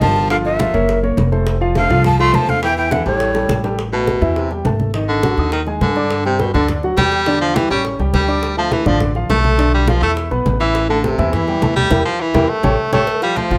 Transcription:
0.01 G1 F3 G3 G4 A#4 A5, high bongo, low bongo, high conga
0.16 high bongo
0.30 D3 F3 F4 F5, high bongo, high conga
0.45 A#2 E5, high conga
0.59 F3 F4 F5, high bongo, high conga
0.74 F#1 A#3 A#4 C#5, high bongo, high conga
0.89 high bongo, high conga
1.03 A#3 A#4 C#5, high bongo, high conga
1.17 F1, high bongo, low bongo, high conga
1.32 A3 A4 C5, high bongo, high conga
1.47 high bongo, high conga
1.61 F3 F4 F5, high conga
1.75 D3 A3 A4 C5 F5, high bongo, high conga
1.90 C2 F3 F4 F5, high bongo, high conga, low conga
2.04 F3 A5, high bongo, high conga, low conga
2.19 F3 A3 F4 F5 C6, high bongo, high conga
2.33 E2 F3 A3 A4 C5 A5, high bongo, low bongo, high conga
2.48 D3 F5, high bongo, high conga
2.62 E3 E4 E5 G5, high bongo, high conga
2.77 E3 G5, high conga
2.91 D3 E3 E4 E5 F#5, high bongo, high conga
3.06 A1 A2 G3 G4 A4 C#5, high bongo, high conga
3.20 high bongo, high conga
3.35 G3 G4 A4, high bongo, high conga
3.49 A1, high bongo, high conga
3.64 G3 G4 A4, low bongo, high conga
3.78 high bongo, high conga
3.93 B2 A3 A4 A5, high conga
4.07 high bongo, high conga
4.21 E2 E3 E4 E5, high bongo, high conga, low conga
4.36 C3, high bongo, high conga
4.51 G3 G4 G5, high bongo, high conga
4.65 G#1 A3 A4 A5, high bongo, low bongo, high conga
4.80 high bongo, high conga
4.94 D#3 D#4 D#5, high bongo, high conga
5.09 D3, high conga
5.23 F#3 F#4 F#5, high bongo, high conga
5.38 D#2 D#4 D#5 D#6, high bongo, high conga
5.52 D#3, high bongo, high conga
5.66 G#3 G#4 G#5, high bongo, high conga
5.81 G2 D3, high bongo, low bongo, high conga
5.96 D4 D5 D6, high bongo, high conga
6.11 high bongo, high conga
6.25 C3 G3 G4 G5, high conga
6.39 B2, high bongo, high conga
6.54 D2 D3 D4 D5, high bongo, high conga, low conga
6.68 high bongo, high conga, low conga
6.83 F#3 F#4 F#5, high bongo, high conga
6.97 E2 G3 G4 G5, high bongo, low bongo, high conga
7.12 high bongo
7.26 D3 D4 D5, high bongo, high conga
7.41 F3, high conga
7.56 E3 G3 G4 G5, high bongo, high conga
7.70 A1 G3 C#4 C#5 C#6, high bongo, high conga
7.85 high bongo, high conga
7.99 C#2 G3 G4 G5, high bongo, high conga
8.14 D2 G3, high bongo, low bongo, high conga
8.28 D4 D5 D6, high bongo, high conga
8.43 high bongo, high conga
8.57 F3 A3 A4 A5, high conga
8.72 E3, high bongo, high conga
8.86 A1 D3 F3 D4 D5, high bongo, high conga, low conga
9.00 high bongo, high conga, low conga
9.15 F3 F4 F5, high bongo, high conga
9.29 B1 A3 A4 A5, high bongo, low bongo, high conga
9.44 high bongo, high conga
9.58 D3 D4 D5, high bongo, high conga
9.73 G3, high conga
9.88 F3 F4 F5, high bongo, high conga
10.02 E2 A3 E4 E5 E6, high bongo, high conga
10.17 high bongo, high conga
10.31 B1 B3 B4 B5, high bongo, high conga
10.46 A1, high bongo, low bongo, high conga
10.60 E3 E4 E5 E6, high bongo, high conga
10.75 high bongo, high conga
10.89 D3 A3 A4 A5, high conga
11.04 C3, high bongo, high conga
11.18 E2 E3 E4 E5, high bongo, high conga, low conga
11.33 E3, high bongo, high conga, low conga
11.48 G3 G4 G5, high bongo, high conga
11.62 E2 A3 A4 A5, high bongo, low bongo, high conga
11.76 G3, high bongo, high conga
11.91 E2 E4 G4 A#4, low bongo, high conga
12.05 F3
12.21 E3
12.34 E2 E4 G4 A#4, low bongo, high conga
12.49 A3
12.63 A1 G4 A4 C#5, low bongo, high conga
12.93 A1 A3 G4 A4 C#5, low bongo, high conga
13.07 cowbell, high conga
13.22 F3 G3 F4 F5, cowbell, high conga
13.36 F3 A3 A4 C5, cowbell, high conga
13.51 A1 F3 F4 F5, high conga, low conga

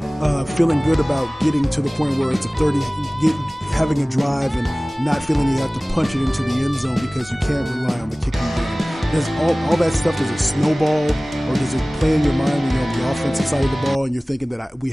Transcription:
0.00 D2 D3 F#3 A3 D4 F#4, open hi-hat
0.24 A3 D4 F#4, kick
0.47 C2 D3 F#3 A3 D4 F#4, snare
0.70 A3 D4 F#4 A4, mid tom
0.83 floor tom
0.92 E2 B2 E3 B4, kick, crash
1.17 E2 B2, closed hi-hat
1.40 E2 B2, snare, closed hi-hat
1.63 A1 A2 E3 C4, kick, closed hi-hat
1.86 A2 E3 C5, closed hi-hat
2.09 F#2 A2 E3 C5, closed hi-hat
2.21 E5
2.32 A2 E3 C5, snare, closed hi-hat
2.45 A1
2.54 G1 G2 D3 G3 B4, kick, closed hi-hat
2.79 G2 D3, closed hi-hat
3.03 G2 D3, closed hi-hat
3.26 G1 G2 D3, snare, closed hi-hat
3.49 G2 D3, closed hi-hat
3.61 G1, snare
3.72 D2 D3 A3 D4, kick, closed hi-hat
3.96 C3 D3 A3, closed hi-hat
4.18 D3 A3, snare, closed hi-hat
4.30 D2
4.42 D3 A3 A4, closed hi-hat
4.54 kick
4.65 E2 B2 E3, kick, closed hi-hat
4.89 E2 B2, closed hi-hat
5.12 E2 B2, snare, closed hi-hat
5.35 A1 A2 E3 A3, kick, closed hi-hat
5.57 A2 E3 B4, closed hi-hat
5.81 F#2 A2 E3 C5, closed hi-hat
6.03 A2 E3 D5, snare, closed hi-hat
6.15 A1
6.27 G1 G2 D3 G3, kick, closed hi-hat
6.38 D5
6.50 G2 D3, closed hi-hat
6.73 G2 D3, closed hi-hat
6.85 E5
6.96 G1 G2 D3, snare, closed hi-hat
7.19 G2 D3 F#5, closed hi-hat
7.30 G1
7.41 D2 D3 F#3 A3, kick, closed hi-hat
7.64 C3 D3 F#3, closed hi-hat
7.88 D3 F#3, snare, closed hi-hat
8.00 D2
8.10 D3 F#3, closed hi-hat
8.23 kick
8.34 E2 E3 G3 B3 E4, kick, crash
8.57 G3 B3 E4 E5, kick, ride
8.79 E3 G3 B3 E4, snare, ride
9.03 A1 A2 E3 A3 C4 D4 E4 D5, kick, ride
9.24 E3 A3 C4 E4 C5, ride
9.37 E2
9.48 A2 E3 A3 C4 E4, ride
9.70 F#1 E3 A3 C4 E4 E5, snare, ride
9.93 G1 G2 D3 G3 B3 D4 D5, kick, ride
10.16 G2 D3 G3 B3 D4, ride
10.30 G1
10.38 G1 G3 B3 D4 G4, kick, ride
10.43 G3 B3
10.61 G2 D3 G3 B3 D4, snare, ride
10.86 G2 D3 G3 B3 D4, ride
10.91 G3
11.08 D2 D3 F#3 A3 D4, kick, ride
11.32 D2 D3 F#3 A3 D4, ride
11.55 D3 F#3 A3 D4, snare, ride
11.68 D2
11.78 F#3 A3 D4, kick, ride
12.01 E2 E3 G3 B3 E4, kick, ride
12.23 B3 C4 E4 C5, kick, ride
12.28 G3
12.47 E3 G3 B3, snare, ride
12.51 E4
12.70 A1 A2 E3 A3 B3 C4 E4 B4, kick, ride
12.93 E3 A3 C4 E4 A4, ride
13.05 E2
13.15 A2 E3 A3 C4 E4, ride
13.39 F#1 E3 A3 C4 E4 C5, snare, ride
13.62 G1 G2 D3 G3 B3 D4 B4, kick, ride
13.84 G2 D3 G3 B3 D4, ride

